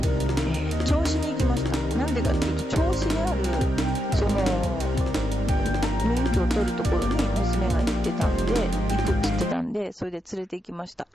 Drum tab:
RD |b-b-b-b-b-b-b-b-|b-b-b-b-b-b-b-b-|b-b-b-b-b-b-b-b-|b-b-b-b-b-b-b-b-|
HH |x-x-x-x-x-x-x-x-|x-x-x-x-x-x-x-x-|x-x-x-x-x-x-x-x-|x-x-x-x-x-x-x-x-|
SD |---oo----o--oo--|--ooo------oo---|---oo----o--oo--|--ooo------oo---|
BD |o---------o-----|o---------o-----|o---------o-----|o-----o---o-----|

RD |b-b-b-b-b-b-b-b-|b-b-b-b-b-b-b-b-|b-b-b-b-b-b-b-b-|
HH |x-x-x-x-x-x-x-x-|x-x-x-x-x-x-x-x-|x-x-x-x-x-x-x-x-|
SD |---oo----o--oo--|--ooo------oo---|---oo----o--oo--|
BD |o---------o-----|o---------o-----|o---------o-----|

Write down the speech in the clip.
えー、調子に行きました。なんでかっていうと、調子にある、その、免許を取るところに娘が行ってたんで、行くって言ってたんで、それで連れて行きました。